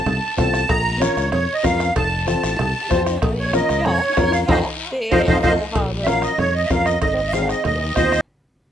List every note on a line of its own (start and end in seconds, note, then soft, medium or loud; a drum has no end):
0.00 0.34 A5 loud
0.06 0.19 C2 loud
0.06 bombo rim medium
0.06 cowbell medium
0.06 high conga soft
0.06 low conga medium
0.06 long guiro medium
0.37 0.64 C2 medium
0.37 0.60 C4 medium
0.37 0.60 F4 medium
0.37 0.60 A4 medium
0.37 0.70 A5 loud
0.37 bombo low medium
0.37 bombo rim medium
0.37 high conga medium
0.37 low conga medium
0.37 low timbale medium
0.37 short guiro medium
0.54 bombo rim medium
0.54 short guiro medium
0.69 1.07 A#1 loud
0.69 1.02 A#5 loud
0.69 bombo low medium
0.69 bombo rim medium
0.69 cowbell loud
0.69 long guiro medium
1.00 1.23 C#4 medium
1.00 1.23 F4 medium
1.00 1.23 A#4 medium
1.00 1.30 C#5 medium
1.00 bombo rim loud
1.00 high conga medium
1.00 short guiro medium
1.17 1.30 C#2 medium
1.17 bombo rim medium
1.17 short guiro medium
1.32 1.45 F2 loud
1.32 1.54 C#5 medium
1.32 bombo rim medium
1.32 cowbell medium
1.32 high conga soft
1.32 low conga medium
1.32 long guiro medium
1.54 1.65 D#5 medium
1.63 1.90 F2 medium
1.63 1.86 C#4 medium
1.63 1.86 F4 medium
1.63 1.86 A#4 medium
1.63 1.94 F5 medium
1.63 bombo low medium
1.63 bombo rim medium
1.63 high conga medium
1.63 low timbale medium
1.63 short guiro medium
1.80 bombo rim medium
1.80 short guiro medium
1.96 2.34 F1 loud
1.96 2.26 A5 loud
1.96 bombo low medium
1.96 bombo rim medium
1.96 cowbell loud
1.96 long guiro medium
2.26 2.49 C4 medium
2.26 2.49 F4 medium
2.26 2.49 A4 medium
2.26 3.03 A5 medium
2.26 bombo rim medium
2.26 high conga medium
2.26 short guiro medium
2.43 2.56 A1 medium
2.43 bombo rim medium
2.43 short guiro medium
2.59 2.72 C2 medium
2.59 bombo rim medium
2.59 cowbell medium
2.59 high conga soft
2.59 low conga medium
2.59 long guiro medium
2.90 3.16 F2 medium
2.90 3.12 C4 medium
2.90 3.13 F4 medium
2.90 3.13 C5 loud
2.90 bombo low medium
2.90 bombo rim medium
2.90 high conga medium
2.90 low timbale medium
2.90 short guiro medium
3.06 bombo rim medium
3.06 short guiro medium
3.22 3.61 A#1 loud
3.22 bombo low medium
3.22 bombo rim medium
3.22 cowbell loud
3.22 long guiro medium
3.40 3.54 C#5 medium
3.53 3.76 C#4 medium
3.53 3.76 F4 medium
3.53 3.77 A#4 medium
3.53 3.84 D#5 medium
3.53 bombo rim loud
3.53 high conga medium
3.53 short guiro medium
3.69 3.83 C#2 medium
3.69 bombo rim medium
3.69 short guiro medium
3.85 3.98 F2 medium
3.85 4.35 C#5 loud
3.85 bombo rim medium
3.85 cowbell medium
3.85 high conga soft
3.85 low conga medium
3.85 long guiro medium
4.17 4.43 F2 loud
4.17 4.39 C#4 medium
4.17 4.40 F4 medium
4.17 4.40 A#4 medium
4.17 bombo low medium
4.17 bombo rim medium
4.17 high conga medium
4.17 low timbale medium
4.17 short guiro medium
4.32 4.40 F5 loud
4.32 bombo rim medium
4.32 short guiro medium
4.48 4.61 F2 loud
4.48 4.59 D#4 medium
4.48 4.59 F4 medium
4.48 4.59 A4 medium
4.48 4.59 C5 medium
4.48 4.59 D#5 loud
4.48 4.59 F5 medium
4.48 bombo low loud
4.48 high conga loud
4.48 high timbale loud
4.48 long guiro loud
5.11 5.24 F2 medium
5.11 5.22 D#4 loud
5.11 5.22 F4 loud
5.11 5.22 A4 medium
5.11 5.22 C5 medium
5.11 5.22 D#5 loud
5.11 5.22 F5 loud
5.11 bombo low medium
5.11 high conga medium
5.11 high timbale loud
5.11 long guiro loud
5.27 5.40 F2 loud
5.27 5.38 D#4 loud
5.27 5.38 F4 loud
5.27 5.38 A4 medium
5.27 5.38 C5 medium
5.27 5.38 D#5 loud
5.27 5.38 F5 medium
5.27 bombo low loud
5.27 high conga loud
5.27 high timbale medium
5.27 long guiro loud
5.43 5.56 F2 medium
5.43 5.54 D#4 loud
5.43 5.54 F4 medium
5.43 5.54 A4 loud
5.43 5.53 C5 loud
5.43 5.53 D#5 loud
5.43 5.53 F5 medium
5.43 bombo low medium
5.43 high conga medium
5.43 high timbale loud
5.43 long guiro medium
5.75 6.26 A#1 medium
5.75 bombo low medium
5.75 bombo rim medium
5.75 cowbell loud
5.75 high conga soft
5.75 low conga medium
5.75 long guiro medium
6.03 6.29 C#4 medium
6.03 6.29 F4 medium
6.03 6.29 A#4 medium
6.03 6.06 E5 medium
6.03 bombo rim medium
6.03 high conga medium
6.03 short guiro medium
6.07 6.23 F5 medium
6.22 6.38 D#5 medium
6.22 bombo rim medium
6.22 short guiro medium
6.38 6.64 F2 medium
6.38 6.54 C#5 loud
6.38 bombo rim medium
6.38 cowbell medium
6.38 high conga soft
6.38 low conga medium
6.38 long guiro medium
6.54 6.70 D#5 medium
6.65 6.68 E5 medium
6.70 6.96 F2 medium
6.70 6.93 C#4 medium
6.70 6.93 F4 medium
6.70 6.93 A#4 medium
6.70 6.86 F5 medium
6.70 bombo low medium
6.70 bombo rim medium
6.70 high conga medium
6.70 low conga medium
6.70 low timbale medium
6.70 short guiro medium
6.85 6.99 D#5 medium
6.85 bombo rim medium
6.85 short guiro medium
7.01 7.53 G#1 medium
7.01 7.14 D#5 medium
7.01 bombo low medium
7.01 bombo rim medium
7.01 cowbell loud
7.01 high conga soft
7.01 low conga medium
7.01 long guiro medium
7.16 7.32 D#5 medium
7.27 7.30 E5 medium
7.32 7.56 C4 medium
7.32 7.56 D#4 medium
7.32 7.56 G#4 medium
7.32 7.48 F5 medium
7.32 bombo rim medium
7.32 high conga medium
7.32 short guiro medium
7.49 7.63 D#5 medium
7.49 bombo rim medium
7.49 short guiro medium
7.64 7.90 D#2 medium
7.64 7.79 D#5 medium
7.64 bombo rim medium
7.64 cowbell medium
7.64 high conga soft
7.64 low conga medium
7.64 long guiro medium
7.80 7.94 D#5 medium
7.95 8.21 D#2 medium
7.95 8.19 C4 medium
7.95 8.19 D#4 medium
7.95 8.20 F4 medium
7.95 8.21 C5 medium
7.95 8.21 D#5 loud
7.95 bombo low medium
7.95 bombo rim medium
7.95 high conga medium
7.95 low conga medium
7.95 low timbale medium
7.95 short guiro medium
8.12 bombo rim medium
8.12 short guiro medium